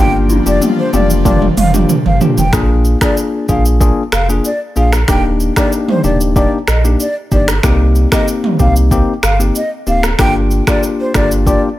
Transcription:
Already playing: sub bass G1, analog synth pad F3 A#3 D4 G4, tine electric piano A#3 D4 F4
0.00 tine electric piano G4, flute G5
0.29 high tom, shaker
0.46 sub bass F1, tine electric piano A#3 D4 F4 G4, flute D5, shaker
0.62 mid tom, shaker
0.79 flute C5
0.93 sub bass F1, tine electric piano A#3 D4 F4 G4, flute D5, mid tom, shaker
1.10 shaker
1.25 tine electric piano A#3 D4 F4 G4, flute D5, kick, mid tom, shaker
1.42 mid tom
1.57 sub bass F1, flute F5, mid tom, open hi-hat, shaker
1.74 tine electric piano A#3 D4 F4 G4, mid tom, shaker
1.89 floor tom, shaker
2.06 sub bass G1, flute F5, floor tom
2.21 tine electric piano A#3 D4 F4 G4, floor tom, shaker
2.38 sub bass F1, flute G5, floor tom, shaker
2.53 sub bass A#1, tine electric piano A#3 D4 F4 G#4, finger snap, kick, cross-stick, shaker
2.85 shaker
3.01 tine electric piano A#3 D4 F4 G#4, flute D5, finger snap, kick, cross-stick, shaker
3.17 shaker
3.49 sub bass A#1, tine electric piano A#3 D4 F4 G#4, flute F5, kick, shaker
3.65 shaker
3.81 tine electric piano A#3 D4 F4 G#4, kick, shaker
4.12 sub bass F1, flute F5, finger snap, cross-stick, shaker
4.29 tine electric piano A#3 D4 F4 G#4, shaker
4.45 flute D5, shaker
4.76 sub bass A#1, tine electric piano A#3 D4 F4 G#4, flute F5, shaker
4.93 finger snap, cross-stick, shaker
5.08 sub bass D#1, tine electric piano A#3 D4 D#4 G4, flute G5, finger snap, kick, cross-stick, shaker
5.40 shaker
5.56 tine electric piano A#3 D4 D#4 G4, flute D5, finger snap, kick, cross-stick, shaker
5.72 shaker
5.88 flute C5, mid tom
6.04 sub bass D#1, tine electric piano A#3 D4 D#4 G4, flute D5, shaker
6.21 shaker
6.36 tine electric piano A#3 D4 D#4 G4, flute D5, kick, shaker
6.68 sub bass A#1, flute D#5, finger snap, cross-stick, shaker
6.84 tine electric piano A#3 D4 D#4 G4, shaker
7.00 flute D5, shaker
7.31 sub bass G1, tine electric piano A#3 D4 D#4 G4, flute D5, kick, shaker
7.48 finger snap, cross-stick, shaker
7.63 sub bass C2, tine electric piano A#3 C4 D#4 G4, finger snap, kick, cross-stick, shaker
7.95 shaker
8.12 tine electric piano A#3 C4 D#4 G4, flute D#5, finger snap, kick, cross-stick, shaker
8.28 shaker
8.44 mid tom
8.59 sub bass C2, tine electric piano A#3 C4 D#4 G4, flute F5, kick, shaker
8.76 shaker
8.91 tine electric piano A#3 C4 D#4 G4, kick, shaker
9.23 sub bass G1, flute F5, finger snap, cross-stick, shaker
9.40 tine electric piano A#3 C4 D#4 G4, shaker
9.55 flute D#5, shaker
9.87 sub bass D1, tine electric piano A#3 C4 D#4 G4, flute F5, shaker
10.03 finger snap, cross-stick, shaker
10.19 sub bass G1, tine electric piano A#3 D4 F4 G4, flute G5, finger snap, kick, cross-stick, shaker
10.51 shaker
10.67 tine electric piano A#3 D4 F4 G4, flute D5, finger snap, kick, cross-stick, shaker
10.83 shaker
11.00 flute C5
11.14 sub bass G1, tine electric piano A#3 D4 F4 G4, flute D5, finger snap, kick, cross-stick, shaker
11.31 shaker
11.46 tine electric piano A#3 D4 F4 G4, flute D5, kick, shaker

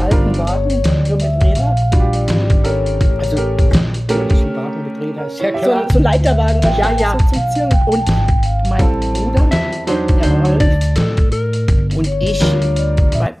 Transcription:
Already playing: grand piano D#4 C5
0.10 upright bass G1, grand piano G3 D4 F4 A#4, kick, closed hi-hat
0.34 closed hi-hat
0.47 vibraphone C#5, closed hi-hat
0.70 closed hi-hat
0.84 upright bass D2, vibraphone D5, snare, closed hi-hat
1.05 closed hi-hat
1.20 vibraphone E5, closed hi-hat
1.41 kick, closed hi-hat
1.55 upright bass A#1, vibraphone F5, closed hi-hat
1.77 closed hi-hat
1.92 grand piano G3 D4 F4 F#4, kick, closed hi-hat
2.00 grand piano G4
2.13 vibraphone D5, closed hi-hat
2.28 upright bass G#1, snare, closed hi-hat
2.50 kick, closed hi-hat
2.64 grand piano C#4 G4 A4 A#4, vibraphone C#5, closed hi-hat
2.86 closed hi-hat
3.01 upright bass A1, kick, closed hi-hat
3.23 closed hi-hat
3.36 grand piano A3 C#4 G4 A#4, closed hi-hat
3.59 kick, closed hi-hat
3.73 upright bass A#1, snare, closed hi-hat
3.94 closed hi-hat
4.09 grand piano A3 C#4 G4 A#4, closed hi-hat
4.30 muted upright bass stroke, kick, closed hi-hat
5.18 grand piano C#4 A#4
5.40 grand piano E4 C#5
5.54 grand piano G4 E5
5.76 grand piano A#4 G5
5.90 upright bass D2, kick, closed hi-hat
6.13 closed hi-hat
6.26 vibraphone E5, closed hi-hat
6.48 closed hi-hat
6.62 upright bass A1, vibraphone G5, snare, closed hi-hat
6.83 closed hi-hat
6.98 vibraphone A5, closed hi-hat
7.19 kick, closed hi-hat
7.33 upright bass B1, vibraphone F5, closed hi-hat
7.55 closed hi-hat
7.71 vibraphone G5, kick, closed hi-hat
7.92 closed hi-hat
8.03 vibraphone A5, closed hi-hat
8.07 upright bass G#1, snare
8.28 kick, closed hi-hat
8.43 vibraphone F5, closed hi-hat
8.65 closed hi-hat
8.78 upright bass A1, grand piano G3 C4 E4 A4, vibraphone A5, kick, closed hi-hat
9.02 closed hi-hat
9.15 closed hi-hat
9.37 kick, closed hi-hat
9.51 upright bass E2, clean electric guitar E5, snare, closed hi-hat
9.73 closed hi-hat
9.87 grand piano F#3 D4 D#4 C5, clean electric guitar C5, snare, closed hi-hat
10.08 kick, closed hi-hat
10.23 upright bass D2, grand piano F#3 D4 D#4 C5, clean electric guitar C5, closed hi-hat
10.45 closed hi-hat
10.60 clean electric guitar D5, kick, closed hi-hat
10.81 closed hi-hat
10.96 upright bass A2, clean electric guitar A4, snare, closed hi-hat
11.17 kick, closed hi-hat
11.32 clean electric guitar A#4, closed hi-hat
11.53 closed hi-hat
11.68 upright bass G1, kick, closed hi-hat
11.91 closed hi-hat
12.04 vibraphone C#5, closed hi-hat
12.26 closed hi-hat
12.40 upright bass D2, grand piano G3 D4 F4 A#4, snare, closed hi-hat
12.62 closed hi-hat
12.76 vibraphone D5, closed hi-hat
12.97 kick, closed hi-hat
13.12 upright bass A#1, vibraphone E5, closed hi-hat

